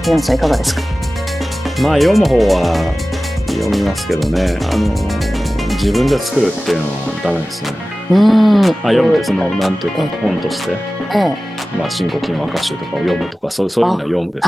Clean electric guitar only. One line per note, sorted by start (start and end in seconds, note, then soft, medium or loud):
0.04 0.15 G#4 medium
0.78 1.15 A#4 medium
1.16 1.26 A#3 medium
1.27 1.38 C#4 loud
1.41 1.64 A#4 medium
1.65 1.71 F4 loud
1.76 1.87 G#4 medium
2.01 2.24 F4 medium
2.26 2.36 A#3 medium
2.39 2.44 D#4 medium
2.75 3.23 C#4 medium
3.24 3.35 C#4 medium
3.87 3.92 A#3 medium
3.98 4.09 G#4 medium
4.72 5.08 A#4 medium
5.10 5.20 A#3 medium
5.21 5.32 C#4 loud
5.34 5.57 A#4 medium
5.59 5.64 F4 loud
5.70 5.81 G#4 medium
5.95 6.18 F4 medium
6.19 6.30 A#3 medium
6.32 6.38 D#4 medium
6.68 7.16 C#4 medium
7.17 7.28 C#4 medium
7.80 7.85 A#3 medium
7.91 8.02 G#4 medium
8.65 9.02 A#4 medium
9.03 9.13 A#3 medium
9.14 9.25 C#4 medium
9.28 9.51 A#4 medium
9.52 9.58 F4 medium
9.63 9.74 G#4 medium
9.88 10.11 F4 medium
10.12 10.23 A#3 medium
10.26 10.31 D#4 medium
10.62 11.10 C#4 medium
11.11 11.22 C#4 medium
11.73 11.79 A#3 medium
11.85 11.95 G#4 medium
12.58 12.95 A#4 medium
12.97 13.06 A#3 medium
13.08 13.18 C#4 medium
13.21 13.31 A#4 medium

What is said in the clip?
平野さんいかがですか？まあ、読む方は読みますけどね。あの、自分で作るっていうのはダメですね。うーん。あ、読むってその、なんていうかえ、本として、ええ、まあ、新古今和歌集とかを読むとか、そうそういう意味では読むです。